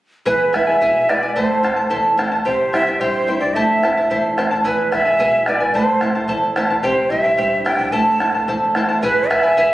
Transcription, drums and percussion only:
0, 0, Header, 1, 2, 480
1, 0, Start_track
1, 0, Key_signature, 0, "minor"
1, 0, Tempo, 547945
1, 230, Time_signature, 2, 2, 24, 8
1, 8523, End_track
2, 0, Start_track
2, 0, Title_t, "Bombo"
2, 230, Note_on_c, 9, 43, 60
2, 318, Note_off_c, 9, 43, 0
2, 475, Note_on_c, 9, 37, 44
2, 475, Note_on_c, 9, 43, 46
2, 562, Note_off_c, 9, 37, 0
2, 562, Note_off_c, 9, 43, 0
2, 592, Note_on_c, 9, 43, 47
2, 680, Note_off_c, 9, 43, 0
2, 717, Note_on_c, 9, 43, 63
2, 805, Note_off_c, 9, 43, 0
2, 958, Note_on_c, 9, 37, 48
2, 1046, Note_off_c, 9, 37, 0
2, 1197, Note_on_c, 9, 43, 67
2, 1285, Note_off_c, 9, 43, 0
2, 1441, Note_on_c, 9, 37, 46
2, 1441, Note_on_c, 9, 43, 49
2, 1529, Note_off_c, 9, 37, 0
2, 1529, Note_off_c, 9, 43, 0
2, 1564, Note_on_c, 9, 43, 47
2, 1652, Note_off_c, 9, 43, 0
2, 1681, Note_on_c, 9, 43, 62
2, 1769, Note_off_c, 9, 43, 0
2, 1919, Note_on_c, 9, 37, 49
2, 2007, Note_off_c, 9, 37, 0
2, 2039, Note_on_c, 9, 43, 46
2, 2127, Note_off_c, 9, 43, 0
2, 2164, Note_on_c, 9, 43, 59
2, 2251, Note_off_c, 9, 43, 0
2, 2399, Note_on_c, 9, 37, 45
2, 2399, Note_on_c, 9, 43, 47
2, 2487, Note_off_c, 9, 37, 0
2, 2487, Note_off_c, 9, 43, 0
2, 2526, Note_on_c, 9, 43, 44
2, 2614, Note_off_c, 9, 43, 0
2, 2641, Note_on_c, 9, 43, 54
2, 2728, Note_off_c, 9, 43, 0
2, 3000, Note_on_c, 9, 43, 45
2, 3088, Note_off_c, 9, 43, 0
2, 3116, Note_on_c, 9, 43, 58
2, 3204, Note_off_c, 9, 43, 0
2, 3359, Note_on_c, 9, 37, 40
2, 3359, Note_on_c, 9, 43, 42
2, 3447, Note_off_c, 9, 37, 0
2, 3447, Note_off_c, 9, 43, 0
2, 3477, Note_on_c, 9, 43, 43
2, 3565, Note_off_c, 9, 43, 0
2, 3595, Note_on_c, 9, 43, 53
2, 3683, Note_off_c, 9, 43, 0
2, 3836, Note_on_c, 9, 37, 43
2, 3923, Note_off_c, 9, 37, 0
2, 3953, Note_on_c, 9, 43, 45
2, 4041, Note_off_c, 9, 43, 0
2, 4070, Note_on_c, 9, 43, 60
2, 4157, Note_off_c, 9, 43, 0
2, 4313, Note_on_c, 9, 37, 41
2, 4313, Note_on_c, 9, 43, 45
2, 4401, Note_off_c, 9, 37, 0
2, 4401, Note_off_c, 9, 43, 0
2, 4431, Note_on_c, 9, 43, 46
2, 4518, Note_off_c, 9, 43, 0
2, 4555, Note_on_c, 9, 43, 58
2, 4642, Note_off_c, 9, 43, 0
2, 4785, Note_on_c, 9, 37, 50
2, 4873, Note_off_c, 9, 37, 0
2, 4910, Note_on_c, 9, 43, 51
2, 4997, Note_off_c, 9, 43, 0
2, 5026, Note_on_c, 9, 43, 66
2, 5114, Note_off_c, 9, 43, 0
2, 5265, Note_on_c, 9, 37, 50
2, 5265, Note_on_c, 9, 43, 50
2, 5353, Note_off_c, 9, 37, 0
2, 5353, Note_off_c, 9, 43, 0
2, 5384, Note_on_c, 9, 43, 52
2, 5472, Note_off_c, 9, 43, 0
2, 5500, Note_on_c, 9, 43, 67
2, 5587, Note_off_c, 9, 43, 0
2, 5747, Note_on_c, 9, 37, 54
2, 5835, Note_off_c, 9, 37, 0
2, 5862, Note_on_c, 9, 43, 54
2, 5950, Note_off_c, 9, 43, 0
2, 5982, Note_on_c, 9, 43, 70
2, 6070, Note_off_c, 9, 43, 0
2, 6229, Note_on_c, 9, 43, 53
2, 6316, Note_off_c, 9, 43, 0
2, 6348, Note_on_c, 9, 43, 53
2, 6436, Note_off_c, 9, 43, 0
2, 6469, Note_on_c, 9, 43, 69
2, 6557, Note_off_c, 9, 43, 0
2, 6711, Note_on_c, 9, 37, 50
2, 6799, Note_off_c, 9, 37, 0
2, 6829, Note_on_c, 9, 43, 57
2, 6917, Note_off_c, 9, 43, 0
2, 6950, Note_on_c, 9, 43, 67
2, 7038, Note_off_c, 9, 43, 0
2, 7186, Note_on_c, 9, 37, 49
2, 7186, Note_on_c, 9, 43, 55
2, 7274, Note_off_c, 9, 37, 0
2, 7274, Note_off_c, 9, 43, 0
2, 7311, Note_on_c, 9, 43, 53
2, 7399, Note_off_c, 9, 43, 0
2, 7427, Note_on_c, 9, 43, 65
2, 7515, Note_off_c, 9, 43, 0
2, 7665, Note_on_c, 9, 37, 51
2, 7752, Note_off_c, 9, 37, 0
2, 7911, Note_on_c, 9, 43, 62
2, 7999, Note_off_c, 9, 43, 0
2, 8154, Note_on_c, 9, 37, 47
2, 8154, Note_on_c, 9, 43, 51
2, 8242, Note_off_c, 9, 37, 0
2, 8242, Note_off_c, 9, 43, 0
2, 8270, Note_on_c, 9, 43, 50
2, 8358, Note_off_c, 9, 43, 0
2, 8389, Note_on_c, 9, 43, 63
2, 8477, Note_off_c, 9, 43, 0
2, 8523, End_track
0, 0, End_of_file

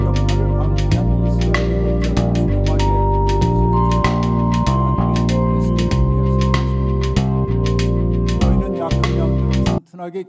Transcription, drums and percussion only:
0, 0, Header, 1, 2, 480
1, 0, Start_track
1, 0, Tempo, 625000
1, 1663, Time_signature, 4, 2, 24, 8
1, 7512, End_track
2, 0, Start_track
2, 0, Title_t, "Drums"
2, 123, Note_on_c, 9, 42, 39
2, 200, Note_off_c, 9, 42, 0
2, 220, Note_on_c, 9, 42, 48
2, 297, Note_off_c, 9, 42, 0
2, 601, Note_on_c, 9, 42, 41
2, 678, Note_off_c, 9, 42, 0
2, 702, Note_on_c, 9, 36, 96
2, 703, Note_on_c, 9, 42, 49
2, 779, Note_off_c, 9, 36, 0
2, 780, Note_off_c, 9, 42, 0
2, 1086, Note_on_c, 9, 42, 38
2, 1162, Note_off_c, 9, 42, 0
2, 1186, Note_on_c, 9, 37, 82
2, 1186, Note_on_c, 9, 42, 47
2, 1263, Note_off_c, 9, 37, 0
2, 1263, Note_off_c, 9, 42, 0
2, 1566, Note_on_c, 9, 42, 37
2, 1643, Note_off_c, 9, 42, 0
2, 1664, Note_on_c, 9, 42, 48
2, 1741, Note_off_c, 9, 42, 0
2, 1806, Note_on_c, 9, 42, 27
2, 1883, Note_off_c, 9, 42, 0
2, 2046, Note_on_c, 9, 42, 41
2, 2123, Note_off_c, 9, 42, 0
2, 2146, Note_on_c, 9, 42, 49
2, 2223, Note_off_c, 9, 42, 0
2, 2527, Note_on_c, 9, 42, 41
2, 2604, Note_off_c, 9, 42, 0
2, 2622, Note_on_c, 9, 36, 94
2, 2627, Note_on_c, 9, 42, 48
2, 2699, Note_off_c, 9, 36, 0
2, 2704, Note_off_c, 9, 42, 0
2, 3007, Note_on_c, 9, 42, 39
2, 3083, Note_off_c, 9, 42, 0
2, 3106, Note_on_c, 9, 37, 84
2, 3106, Note_on_c, 9, 42, 49
2, 3183, Note_off_c, 9, 37, 0
2, 3183, Note_off_c, 9, 42, 0
2, 3247, Note_on_c, 9, 42, 28
2, 3324, Note_off_c, 9, 42, 0
2, 3485, Note_on_c, 9, 42, 38
2, 3562, Note_off_c, 9, 42, 0
2, 3583, Note_on_c, 9, 42, 52
2, 3659, Note_off_c, 9, 42, 0
2, 3962, Note_on_c, 9, 42, 39
2, 4039, Note_off_c, 9, 42, 0
2, 4061, Note_on_c, 9, 42, 51
2, 4138, Note_off_c, 9, 42, 0
2, 4443, Note_on_c, 9, 42, 43
2, 4520, Note_off_c, 9, 42, 0
2, 4540, Note_on_c, 9, 42, 49
2, 4541, Note_on_c, 9, 36, 101
2, 4617, Note_off_c, 9, 42, 0
2, 4618, Note_off_c, 9, 36, 0
2, 4925, Note_on_c, 9, 42, 41
2, 5002, Note_off_c, 9, 42, 0
2, 5023, Note_on_c, 9, 37, 86
2, 5023, Note_on_c, 9, 42, 54
2, 5100, Note_off_c, 9, 37, 0
2, 5100, Note_off_c, 9, 42, 0
2, 5403, Note_on_c, 9, 42, 42
2, 5480, Note_off_c, 9, 42, 0
2, 5502, Note_on_c, 9, 42, 51
2, 5579, Note_off_c, 9, 42, 0
2, 5884, Note_on_c, 9, 42, 42
2, 5960, Note_off_c, 9, 42, 0
2, 5983, Note_on_c, 9, 42, 52
2, 6060, Note_off_c, 9, 42, 0
2, 6363, Note_on_c, 9, 42, 43
2, 6440, Note_off_c, 9, 42, 0
2, 6461, Note_on_c, 9, 36, 107
2, 6461, Note_on_c, 9, 42, 52
2, 6538, Note_off_c, 9, 36, 0
2, 6538, Note_off_c, 9, 42, 0
2, 6842, Note_on_c, 9, 42, 42
2, 6919, Note_off_c, 9, 42, 0
2, 6940, Note_on_c, 9, 37, 91
2, 6940, Note_on_c, 9, 42, 52
2, 7017, Note_off_c, 9, 37, 0
2, 7017, Note_off_c, 9, 42, 0
2, 7322, Note_on_c, 9, 42, 42
2, 7399, Note_off_c, 9, 42, 0
2, 7419, Note_on_c, 9, 42, 54
2, 7496, Note_off_c, 9, 42, 0
2, 7512, End_track
0, 0, End_of_file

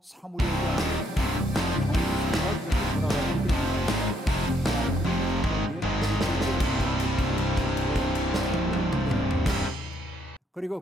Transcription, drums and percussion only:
0, 0, Header, 1, 2, 480
1, 0, Start_track
1, 0, Tempo, 387097
1, 501, Time_signature, 4, 2, 24, 8
1, 12855, End_track
2, 0, Start_track
2, 0, Title_t, "Drums"
2, 496, Note_on_c, 9, 36, 96
2, 502, Note_on_c, 9, 46, 59
2, 620, Note_off_c, 9, 36, 0
2, 626, Note_off_c, 9, 46, 0
2, 967, Note_on_c, 9, 46, 68
2, 968, Note_on_c, 9, 38, 112
2, 1091, Note_off_c, 9, 46, 0
2, 1092, Note_off_c, 9, 38, 0
2, 1447, Note_on_c, 9, 46, 69
2, 1449, Note_on_c, 9, 36, 102
2, 1571, Note_off_c, 9, 46, 0
2, 1573, Note_off_c, 9, 36, 0
2, 1930, Note_on_c, 9, 46, 62
2, 1932, Note_on_c, 9, 38, 108
2, 2054, Note_off_c, 9, 46, 0
2, 2056, Note_off_c, 9, 38, 0
2, 2413, Note_on_c, 9, 46, 63
2, 2414, Note_on_c, 9, 36, 104
2, 2537, Note_off_c, 9, 46, 0
2, 2538, Note_off_c, 9, 36, 0
2, 2896, Note_on_c, 9, 46, 64
2, 2897, Note_on_c, 9, 38, 121
2, 3020, Note_off_c, 9, 46, 0
2, 3021, Note_off_c, 9, 38, 0
2, 3372, Note_on_c, 9, 46, 60
2, 3374, Note_on_c, 9, 36, 103
2, 3496, Note_off_c, 9, 46, 0
2, 3498, Note_off_c, 9, 36, 0
2, 3848, Note_on_c, 9, 46, 56
2, 3850, Note_on_c, 9, 38, 120
2, 3972, Note_off_c, 9, 46, 0
2, 3974, Note_off_c, 9, 38, 0
2, 4333, Note_on_c, 9, 36, 115
2, 4335, Note_on_c, 9, 46, 55
2, 4457, Note_off_c, 9, 36, 0
2, 4459, Note_off_c, 9, 46, 0
2, 4813, Note_on_c, 9, 46, 64
2, 4814, Note_on_c, 9, 38, 119
2, 4937, Note_off_c, 9, 46, 0
2, 4938, Note_off_c, 9, 38, 0
2, 5295, Note_on_c, 9, 46, 64
2, 5296, Note_on_c, 9, 36, 111
2, 5419, Note_off_c, 9, 46, 0
2, 5420, Note_off_c, 9, 36, 0
2, 5773, Note_on_c, 9, 46, 64
2, 5774, Note_on_c, 9, 38, 110
2, 5897, Note_off_c, 9, 46, 0
2, 5898, Note_off_c, 9, 38, 0
2, 6257, Note_on_c, 9, 48, 62
2, 6381, Note_off_c, 9, 48, 0
2, 6745, Note_on_c, 9, 36, 83
2, 6869, Note_off_c, 9, 36, 0
2, 7220, Note_on_c, 9, 45, 90
2, 7344, Note_off_c, 9, 45, 0
2, 7461, Note_on_c, 9, 38, 75
2, 7585, Note_off_c, 9, 38, 0
2, 7697, Note_on_c, 9, 38, 92
2, 7821, Note_off_c, 9, 38, 0
2, 7946, Note_on_c, 9, 38, 80
2, 8070, Note_off_c, 9, 38, 0
2, 8188, Note_on_c, 9, 49, 81
2, 8189, Note_on_c, 9, 36, 101
2, 8312, Note_off_c, 9, 49, 0
2, 8313, Note_off_c, 9, 36, 0
2, 8431, Note_on_c, 9, 36, 64
2, 8438, Note_on_c, 9, 49, 47
2, 8555, Note_off_c, 9, 36, 0
2, 8562, Note_off_c, 9, 49, 0
2, 8676, Note_on_c, 9, 57, 52
2, 8800, Note_off_c, 9, 57, 0
2, 8911, Note_on_c, 9, 36, 62
2, 8913, Note_on_c, 9, 49, 47
2, 9035, Note_off_c, 9, 36, 0
2, 9037, Note_off_c, 9, 49, 0
2, 9149, Note_on_c, 9, 57, 49
2, 9273, Note_off_c, 9, 57, 0
2, 9390, Note_on_c, 9, 49, 46
2, 9391, Note_on_c, 9, 36, 62
2, 9514, Note_off_c, 9, 49, 0
2, 9515, Note_off_c, 9, 36, 0
2, 9635, Note_on_c, 9, 57, 52
2, 9759, Note_off_c, 9, 57, 0
2, 9868, Note_on_c, 9, 36, 68
2, 9870, Note_on_c, 9, 49, 51
2, 9992, Note_off_c, 9, 36, 0
2, 9994, Note_off_c, 9, 49, 0
2, 10108, Note_on_c, 9, 57, 55
2, 10232, Note_off_c, 9, 57, 0
2, 10345, Note_on_c, 9, 38, 96
2, 10469, Note_off_c, 9, 38, 0
2, 10586, Note_on_c, 9, 48, 98
2, 10710, Note_off_c, 9, 48, 0
2, 10828, Note_on_c, 9, 48, 92
2, 10952, Note_off_c, 9, 48, 0
2, 11069, Note_on_c, 9, 47, 102
2, 11193, Note_off_c, 9, 47, 0
2, 11299, Note_on_c, 9, 45, 104
2, 11423, Note_off_c, 9, 45, 0
2, 11541, Note_on_c, 9, 43, 102
2, 11665, Note_off_c, 9, 43, 0
2, 11732, Note_on_c, 9, 36, 107
2, 11741, Note_on_c, 9, 49, 104
2, 11742, Note_on_c, 9, 38, 96
2, 11856, Note_off_c, 9, 36, 0
2, 11865, Note_off_c, 9, 49, 0
2, 11866, Note_off_c, 9, 38, 0
2, 12855, End_track
0, 0, End_of_file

